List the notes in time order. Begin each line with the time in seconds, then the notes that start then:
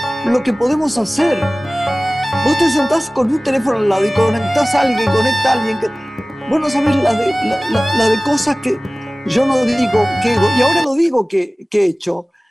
Already playing: C#2 G#2 A5
0.00 C#3, tabla na
0.27 tabla na
0.50 C#2, tabla te
0.61 tabla te
0.72 tabla ke
0.84 tabla te
0.96 tabla tin
1.07 G#2
1.19 D5, tabla na
1.42 tabla na, tabla ge
1.61 C#3, tabla te
1.67 F5
1.87 F#5, tabla na, tabla ge
2.10 tabla te
2.14 C#3
2.23 A5
2.33 A5, tabla na, tabla ge
2.68 C#2
2.79 tabla na
3.19 G#2
3.25 tabla te
3.36 tabla te
3.48 tabla ke
3.60 tabla te
3.70 C#3, tabla tin
3.94 D5
4.16 tabla na, tabla ge
4.26 C#3
4.39 F5, tabla ge
4.61 F#5, tabla te
4.73 C#2, tabla te
4.84 tabla ke
4.95 A5, tabla te
5.07 A5, tabla na, tabla ge
5.29 G#2
5.51 tabla na
5.80 C#3
5.96 tabla te
6.08 tabla te
6.18 tabla ke
6.30 C#3, tabla te
6.41 tabla tin
6.63 D5
6.85 C#2, tabla na, tabla ge
7.07 F5, tabla te
7.29 F#5, tabla te
7.37 G#2
7.42 tabla te
7.53 tabla ke
7.61 A5, tabla te
7.72 G#2 G#5, tabla na, tabla ge
7.88 A5
8.18 tabla te
8.26 C#3, tabla te
8.40 tabla ke
8.51 tabla te
8.63 tabla te
8.74 C#3, tabla te
8.85 tabla ke
8.96 tabla te
9.07 tabla tin
9.27 C#2 C#5
9.39 D5
9.50 tabla te
9.61 tabla te
9.72 F5, tabla ke
9.79 G#2
9.83 tabla te
9.94 F#5, tabla na, tabla ge
10.15 tabla ge
10.27 C#3 A5
10.37 A5, tabla na, tabla ge
10.79 C#3, tabla te